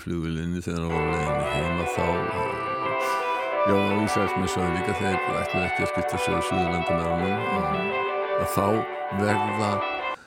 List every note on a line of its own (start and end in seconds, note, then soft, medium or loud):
0.90 1.07 A2 medium
0.90 1.08 E3 medium
0.90 1.09 D4 medium
0.90 1.09 F#4 medium
0.90 1.27 A4 medium
0.90 1.09 A4 medium
1.08 1.23 A2 soft
1.08 1.24 E3 medium
1.08 1.25 D4 medium
1.08 1.26 F#4 medium
1.08 1.28 C5 medium
1.24 1.33 A2 medium
1.24 1.34 E3 medium
1.24 1.33 D4 soft
1.24 1.32 F#4 medium
1.24 1.44 D5 medium
1.24 1.43 D5 medium
1.34 1.42 E3 soft
1.34 1.43 D4 soft
1.34 1.42 F#4 soft
1.43 1.60 A2 medium
1.43 1.61 E3 medium
1.43 1.62 D4 medium
1.43 1.62 F#4 medium
1.43 1.61 E5 medium
1.43 1.60 E5 medium
1.59 1.77 A2 soft
1.59 1.78 E3 soft
1.59 1.77 C5 medium
1.59 1.82 C5 medium
1.64 1.79 D4 soft
1.64 1.79 F#4 medium
1.78 1.87 A2 medium
1.78 1.87 E3 soft
1.78 1.85 F#4 medium
1.78 1.96 B4 medium
1.86 1.94 E3 soft
1.86 1.94 D4 soft
1.86 1.95 F#4 soft
1.94 2.11 G2 medium
1.94 2.12 E3 medium
1.94 2.12 C4 medium
1.94 2.14 E4 medium
1.94 2.30 A4 medium
1.98 2.17 A4 medium
2.12 2.27 G2 soft
2.12 2.28 E3 medium
2.12 2.29 C4 medium
2.12 2.29 E4 medium
2.12 2.33 G4 medium
2.28 2.38 G2 soft
2.28 2.38 E3 medium
2.28 2.36 C4 medium
2.28 2.35 E4 medium
2.28 2.48 A4 medium
2.28 2.52 A4 medium
2.36 2.44 E3 soft
2.36 2.46 C4 soft
2.36 2.46 E4 soft
2.45 2.63 G2 medium
2.45 2.65 E3 medium
2.45 2.66 C4 medium
2.45 2.66 E4 medium
2.45 2.84 G4 medium
2.50 2.87 G4 medium
2.65 2.81 G2 medium
2.65 2.83 E3 medium
2.65 2.83 C4 medium
2.65 2.84 E4 medium
2.82 2.91 G2 medium
2.82 2.92 E3 medium
2.82 2.92 C4 medium
2.82 2.90 E4 medium
2.82 2.99 C5 medium
2.82 3.03 C5 medium
2.91 2.99 E3 soft
2.91 3.00 C4 soft
2.91 3.00 E4 medium
2.99 3.16 G2 medium
2.99 3.17 E3 medium
2.99 3.18 B3 medium
2.99 3.19 E4 medium
2.99 3.21 G4 medium
2.99 3.23 G4 medium
3.17 3.32 G2 soft
3.17 3.33 E3 medium
3.17 3.34 B3 medium
3.17 3.34 E4 medium
3.17 3.38 B4 medium
3.22 3.40 B4 medium
3.33 3.43 G2 medium
3.33 3.43 E3 medium
3.33 3.42 B3 medium
3.33 3.41 E4 medium
3.33 3.53 C5 medium
3.39 3.51 E4 soft
3.39 3.54 C5 medium
3.44 3.51 E3 soft
3.44 3.50 B3 soft
3.51 3.69 G2 medium
3.51 3.70 E3 medium
3.51 3.70 B3 medium
3.51 3.71 E4 medium
3.51 3.73 D5 medium
3.56 3.72 D5 loud
3.70 3.86 G2 soft
3.70 3.87 E3 soft
3.70 3.88 B3 medium
3.70 3.89 E4 medium
3.70 3.89 B4 medium
3.75 3.92 B4 medium
3.88 3.96 G2 medium
3.88 3.96 E3 medium
3.88 3.97 B3 medium
3.88 3.96 E4 medium
3.88 4.04 A4 medium
3.88 4.06 A4 medium
3.97 4.06 E3 soft
3.97 4.05 B3 soft
3.97 4.05 E4 soft
4.04 4.23 G2 medium
4.04 4.24 D3 medium
4.04 4.24 B3 medium
4.04 4.24 D4 medium
4.04 4.24 G4 medium
4.08 4.29 G4 medium
4.23 4.39 G2 medium
4.23 4.41 D3 medium
4.23 4.42 B3 medium
4.23 4.42 D4 medium
4.23 4.43 F#4 medium
4.27 4.42 F#4 medium
4.41 4.49 G2 soft
4.41 4.49 D3 soft
4.41 4.50 B3 medium
4.41 4.49 D4 medium
4.41 4.57 G4 medium
4.41 4.58 G4 medium
4.50 4.58 D3 soft
4.50 4.58 B3 soft
4.50 4.58 D4 soft
4.56 4.76 G2 medium
4.56 4.77 D3 medium
4.56 4.76 B3 medium
4.56 4.77 D4 medium
4.56 4.91 F#4 medium
4.60 4.96 F#4 medium
4.77 4.93 G2 soft
4.77 4.94 D3 soft
4.77 4.95 B3 soft
4.77 4.95 D4 medium
4.92 5.02 G2 soft
4.92 5.02 D3 medium
4.92 5.12 B4 medium
4.92 5.13 B4 medium
4.96 5.03 B3 medium
4.96 5.01 D4 medium
5.02 5.10 D3 soft
5.02 5.11 B3 soft
5.02 5.10 D4 soft
5.10 5.28 A2 medium
5.10 5.29 D3 medium
5.10 5.29 A3 medium
5.10 5.30 F#4 medium
5.10 5.31 C5 medium
5.10 5.32 C5 medium
5.29 5.45 A2 soft
5.29 5.46 D3 soft
5.29 5.47 A3 soft
5.29 5.47 F#4 medium
5.29 5.43 D5 medium
5.29 5.46 D5 medium
5.42 5.54 A2 soft
5.42 5.58 E5 medium
5.42 5.47 F#5 soft
5.47 5.55 D3 medium
5.47 5.54 A3 medium
5.47 5.53 F#4 medium
5.47 5.65 E5 medium
5.54 5.62 D3 soft
5.54 5.63 A3 soft
5.54 5.62 F#4 soft
5.61 5.79 A2 medium
5.61 5.80 D3 medium
5.61 5.81 A3 medium
5.61 5.82 F#4 medium
5.61 5.81 F#5 medium
5.61 5.83 F#5 loud
5.61 5.65 G5 medium
5.80 5.94 A2 soft
5.80 5.96 D3 soft
5.80 5.97 A3 soft
5.80 5.98 F#4 soft
5.80 5.98 D5 medium
5.80 5.97 D5 medium
5.96 6.05 A2 medium
5.96 6.06 D3 medium
5.96 6.05 A3 medium
5.96 6.03 F#4 medium
6.04 6.13 D3 soft
6.04 6.14 A3 soft
6.04 6.13 F#4 soft
6.12 6.30 G2 medium
6.12 6.31 E3 medium
6.12 6.32 B3 medium
6.12 6.33 F#4 medium
6.12 6.34 B4 loud
6.12 6.35 B4 medium
6.31 6.46 G2 soft
6.31 6.48 E3 medium
6.31 6.48 B3 medium
6.31 6.49 F#4 medium
6.31 6.49 D5 medium
6.31 6.51 D5 medium
6.47 6.57 G2 soft
6.47 6.58 E3 medium
6.47 6.56 B3 medium
6.47 6.55 F#4 medium
6.47 6.69 E5 medium
6.56 6.65 E3 soft
6.56 6.66 B3 soft
6.56 6.66 F#4 medium
6.66 6.83 G2 medium
6.66 6.84 E3 medium
6.66 6.85 B3 medium
6.66 6.86 F#4 medium
6.66 6.80 F#5 loud
6.66 6.89 F#5 medium
6.80 7.00 G2 medium
6.80 6.89 E5 medium
6.86 7.01 E3 medium
6.86 7.02 B3 medium
6.86 7.03 F#4 medium
6.86 7.03 D5 medium
6.86 7.04 D5 medium
7.01 7.10 G2 medium
7.01 7.11 E3 soft
7.01 7.11 B3 medium
7.01 7.09 F#4 medium
7.10 7.18 E3 soft
7.10 7.18 B3 soft
7.10 7.19 F#4 soft
7.18 7.35 G2 medium
7.18 7.36 D3 medium
7.18 7.37 B3 medium
7.18 7.38 G4 medium
7.18 7.38 B4 medium
7.36 7.52 G2 medium
7.36 7.54 D3 medium
7.36 7.55 B3 medium
7.36 7.55 G4 medium
7.36 7.58 C5 medium
7.53 7.62 G2 medium
7.53 7.63 D3 soft
7.53 7.63 B3 medium
7.53 7.61 G4 medium
7.53 7.75 D5 medium
7.62 7.70 D3 soft
7.62 7.70 B3 soft
7.62 7.71 G4 soft
7.71 7.87 G2 medium
7.71 7.88 D3 medium
7.71 7.89 B3 medium
7.71 7.89 G4 medium
7.71 7.92 E5 medium
7.71 7.91 E5 loud
7.88 8.03 G2 medium
7.88 8.04 D3 medium
7.88 8.05 B3 medium
7.88 8.06 G4 soft
7.88 8.07 C5 medium
7.88 8.10 C5 medium
8.04 8.14 G2 medium
8.04 8.14 D3 medium
8.04 8.14 B3 medium
8.04 8.12 G4 medium
8.04 8.23 D5 medium
8.09 8.24 D5 medium
8.13 8.21 D3 soft
8.13 8.22 B3 soft
8.13 8.23 G4 soft
8.21 8.39 A2 medium
8.21 8.39 D3 medium
8.21 8.40 A3 medium
8.21 8.42 F#4 medium
8.21 8.91 D5 medium
8.40 8.55 A2 soft
8.40 8.57 D3 medium
8.40 8.57 A3 medium
8.40 8.58 F#4 medium
8.56 8.66 A2 medium
8.56 8.67 D3 soft
8.56 8.66 A3 medium
8.56 8.64 F#4 medium
8.65 8.73 D3 soft
8.65 8.74 A3 soft
8.65 8.75 F#4 soft
8.73 8.90 A2 medium
8.73 8.92 D3 medium
8.73 8.93 A3 medium
8.73 8.94 F#4 medium
8.92 9.07 A2 medium
8.92 9.08 D3 soft
8.92 9.09 A3 medium
8.92 9.10 F#4 medium
9.08 9.18 A2 medium
9.08 9.19 D3 medium
9.08 9.19 A3 medium
9.08 9.17 F#4 medium
9.18 9.28 D3 soft
9.18 9.28 A3 soft
9.18 9.27 F#4 medium
9.27 9.44 A2 medium
9.27 9.45 E3 medium
9.27 9.47 D4 medium
9.27 9.47 F#4 medium
9.27 9.49 A4 medium
9.45 9.61 A2 medium
9.45 9.62 E3 medium
9.45 9.62 D4 medium
9.45 9.64 F#4 medium
9.45 9.64 C5 medium
9.62 9.72 A2 medium
9.62 9.72 E3 medium
9.62 9.72 D4 medium
9.62 9.70 F#4 medium
9.62 9.83 D5 medium
9.71 9.80 E3 soft
9.71 9.80 D4 medium
9.71 9.80 F#4 medium
9.80 9.97 A2 medium
9.80 9.98 E3 medium
9.80 9.98 D4 medium
9.80 9.99 F#4 medium
9.80 10.00 E5 medium
9.98 10.14 A2 medium
9.98 10.14 E3 soft
9.98 10.14 D4 medium
9.98 10.14 F#4 soft
9.98 10.14 C5 medium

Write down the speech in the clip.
flugvilinni þegar hann var á leiðinni heima þá uh, já Ísraelsmenn sagði líka þeir ætluði ekki að skipta sér á Suðurlandamærunum um, að þá verða